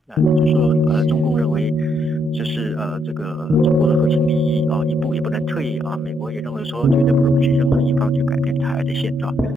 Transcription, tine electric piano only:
0.17 D#3 A#3
0.23 F#4 C#5
3.50 D#3 A#3
3.56 F#4 C5
3.66 C#5
6.83 C#3 B3
6.90 E4 C#5

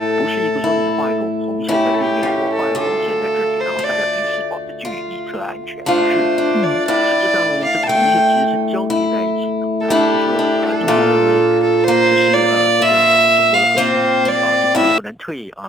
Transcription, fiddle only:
Already playing: A4
1.72 G4
1.94 A4
2.01 G4
2.22 F4 G4
2.52 A4
2.80 A4
3.60 C5
3.84 D5
5.87 C5
6.63 D5
6.87 D5
7.64 F5
7.83 A5
7.87 G5
9.81 A4
9.89 G4
10.63 A4
11.63 A4
11.84 C5
12.34 D5
12.82 E5
13.54 F5
13.77 C5
14.28 D5
14.77 E5

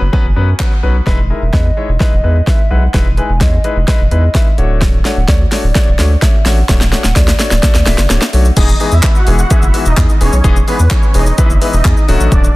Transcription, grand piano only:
Already playing: B5
0.13 F#3 B3 C#4 B4 G#5
0.36 F#3 B3 C#4 B4
0.59 F#3 B3 C#4 B4 F#5
0.83 F#3 B3 C#4 B4
1.06 G#3 D#4 E4 B4
1.30 G#3 D#4 E4 A#4
1.53 G#3 D#4 E4 B4
1.77 G#3 D#4 E4 C#5
2.00 G#3 D#4 E4 B4
2.23 G#3 D#4 E4 B4
2.47 G#3 D#4 E4 B4
2.70 G#3 D#4 E4 B4
2.94 G#3 D#4 E4 B4
3.17 G#3 D#4 E4 B4
3.41 G#3 D#4 E4 C#5
3.64 G#3 D#4 E4 B4
3.87 G#3 D#4 E4 B4
4.11 G#3 D#4 E4 B4
4.34 G#3 D#4 E4 B4
4.58 A3 D4 F#4 C#5
5.05 A3 D4 F#4 C#5
5.28 A3 D4 F#4 C#5
5.52 A3 D4 F#4 C#5
5.75 A3 D4 F#4 C#5
5.99 A3 D4 F#4 C#5
6.22 A3 D4 F#4 C#5
6.45 A3 D4 F#4 C#5
6.69 A3 D4 F#4 C#5
6.92 A3 D4 F#4 C#5
7.16 A3 D4 F#4 C#5
7.39 A3 D4 F#4 C#5
7.62 A3 D4 F#4 A4
7.86 A3 D4 F#4 E5
8.09 A3 D4 F#4 C#5
8.33 A3 D4 F#4 C#5
8.56 E3 G#3 B3 D#4 G#4
8.80 E3 G#3 B3 D#4 G#4
9.04 E3 G#3 B3 D#4 B4
9.27 E3 G#3 B3 D#4 G#4
9.50 E3 G#3 B3 D#4 G#4
9.74 E3 G#3 B3 D#4 F#4
9.97 E3 G#3 B3 D#4 G#4
10.20 E3 G#3 B3 D#4 G#4
10.44 E3 G#3 B3 D#4 G#4
10.67 E3 G#3 B3 D#4 G#4
10.91 E3 G#3 B3 D#4 G#4
11.14 E3 G#3 B3 D#4 G#4
11.38 E3 G#3 B3 D#4 B4
11.61 E3 G#3 B3 D#4 B4
11.85 E3 G#3 B3 D#4 G#4
12.08 D3 F#3 A3 C#4 F#4

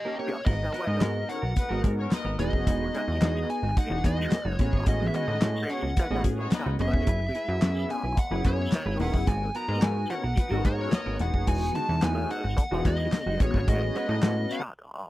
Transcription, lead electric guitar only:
Already playing: G4 D#5
0.19 C#5
0.46 D#5
0.73 D#5
1.29 F#5
2.40 D#5
3.50 G#5
3.78 F#5
4.06 D#5
4.50 C#5
4.61 C#5
4.88 D#5
5.07 E5
5.16 D#5
5.70 F#5
6.81 E5
7.91 G#5
8.19 F#5
8.46 C#5
9.01 F#5
9.28 G#5
9.56 A#5
9.83 G#5
10.10 F#5
10.66 C#5
11.21 F#5
11.48 G#5
11.76 A5
12.04 G#5
12.31 F#5
12.86 D#5
13.41 C#5
13.69 D#5
13.97 D#5
14.52 F#5

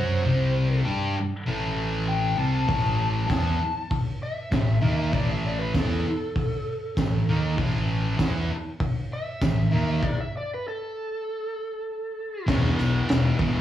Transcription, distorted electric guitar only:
Already playing: F#3 C#4 F#4
0.23 C3 G3 C4
0.84 G3 D4 G4
1.46 A2 E3 A3
2.37 C3 G3 C4
2.67 A2 E3 A3
3.27 E3 B3 E4
4.52 A2 E3
4.82 D#3 A#3 D#4
5.13 A2 E3 A3
5.75 E3 B3 E4
6.98 A2 E3
7.29 D#3 A#3 D#4
7.57 A2 E3 A3
8.18 E3 B3 E4
9.42 A2 E3
9.71 D#3 A#3 D#4
12.47 E2 B2
12.51 E3
13.39 B2 E3
13.43 E2

